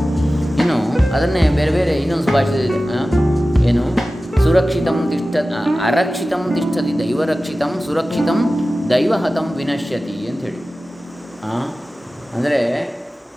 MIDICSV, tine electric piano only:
0, 0, Header, 1, 2, 480
1, 0, Start_track
1, 0, Key_signature, -1, "minor"
1, 0, Tempo, 845070
1, 809, Time_signature, 4, 2, 24, 8
1, 7291, End_track
2, 0, Start_track
2, 0, Title_t, "Tine electric piano"
2, 0, Program_c, 0, 4
2, 0, Control_c, 0, 64, 127
2, 0, Note_on_c, 0, 53, 83
2, 0, Note_on_c, 0, 58, 78
2, 0, Note_on_c, 0, 60, 68
2, 0, Note_on_c, 0, 62, 83
2, 0, Note_on_c, 0, 65, 59
2, 0, Note_on_c, 0, 69, 89
2, 0, Note_on_c, 0, 70, 69
2, 783, Note_off_c, 0, 53, 0
2, 789, Note_off_c, 0, 58, 0
2, 795, Note_off_c, 0, 60, 0
2, 801, Note_off_c, 0, 62, 0
2, 806, Note_on_c, 0, 53, 66
2, 807, Note_off_c, 0, 69, 0
2, 812, Note_on_c, 0, 60, 59
2, 816, Control_c, 0, 64, 0
2, 817, Note_off_c, 0, 70, 0
2, 818, Note_on_c, 0, 62, 68
2, 819, Note_off_c, 0, 65, 0
2, 824, Note_on_c, 0, 64, 61
2, 831, Note_on_c, 0, 69, 74
2, 916, Control_c, 0, 64, 127
2, 1287, Note_off_c, 0, 53, 0
2, 1287, Note_on_c, 0, 54, 62
2, 1290, Note_off_c, 0, 60, 0
2, 1293, Note_off_c, 0, 62, 0
2, 1293, Note_on_c, 0, 58, 54
2, 1296, Note_off_c, 0, 64, 0
2, 1296, Control_c, 0, 64, 0
2, 1299, Note_on_c, 0, 60, 62
2, 1300, Note_off_c, 0, 69, 0
2, 1305, Note_on_c, 0, 63, 57
2, 1310, Note_on_c, 0, 68, 64
2, 1378, Control_c, 0, 64, 127
2, 1753, Note_on_c, 0, 53, 69
2, 1765, Note_on_c, 0, 57, 64
2, 1768, Note_off_c, 0, 54, 0
2, 1771, Note_off_c, 0, 58, 0
2, 1774, Note_off_c, 0, 60, 0
2, 1777, Note_off_c, 0, 63, 0
2, 1777, Control_c, 0, 64, 0
2, 1777, Note_on_c, 0, 59, 63
2, 1779, Note_off_c, 0, 68, 0
2, 1790, Note_on_c, 0, 62, 65
2, 1803, Note_on_c, 0, 67, 74
2, 1862, Control_c, 0, 64, 127
2, 2702, Note_off_c, 0, 53, 0
2, 2708, Note_off_c, 0, 57, 0
2, 2713, Note_on_c, 0, 52, 57
2, 2714, Note_off_c, 0, 59, 0
2, 2720, Note_off_c, 0, 62, 0
2, 2725, Note_on_c, 0, 58, 61
2, 2727, Note_off_c, 0, 67, 0
2, 2735, Control_c, 0, 64, 0
2, 2736, Note_on_c, 0, 60, 61
2, 2749, Note_on_c, 0, 62, 63
2, 2750, Note_on_c, 0, 53, 75
2, 2761, Note_on_c, 0, 67, 79
2, 2764, Note_off_c, 0, 52, 0
2, 2824, Control_c, 0, 64, 127
2, 3665, Note_off_c, 0, 53, 0
2, 3668, Note_off_c, 0, 58, 0
2, 3672, Note_on_c, 0, 53, 67
2, 3673, Note_off_c, 0, 60, 0
2, 3680, Note_off_c, 0, 62, 0
2, 3685, Note_on_c, 0, 57, 69
2, 3686, Note_off_c, 0, 67, 0
2, 3695, Control_c, 0, 64, 0
2, 3696, Note_on_c, 0, 60, 62
2, 3709, Note_on_c, 0, 62, 60
2, 3720, Note_on_c, 0, 63, 60
2, 3748, Note_off_c, 0, 63, 0
2, 3757, Note_on_c, 0, 64, 80
2, 3810, Control_c, 0, 64, 127
2, 4599, Note_off_c, 0, 53, 0
2, 4606, Note_on_c, 0, 53, 82
2, 4622, Note_off_c, 0, 57, 0
2, 4629, Note_on_c, 0, 57, 79
2, 4633, Note_off_c, 0, 60, 0
2, 4640, Note_off_c, 0, 62, 0
2, 4654, Note_on_c, 0, 60, 78
2, 4656, Control_c, 0, 64, 0
2, 4664, Note_off_c, 0, 64, 0
2, 4678, Note_on_c, 0, 62, 72
2, 4702, Note_on_c, 0, 64, 89
2, 4747, Control_c, 0, 64, 127
2, 6813, Note_off_c, 0, 53, 0
2, 6837, Note_off_c, 0, 57, 0
2, 6861, Note_off_c, 0, 60, 0
2, 6885, Note_off_c, 0, 62, 0
2, 6910, Note_off_c, 0, 64, 0
2, 7291, End_track
0, 0, End_of_file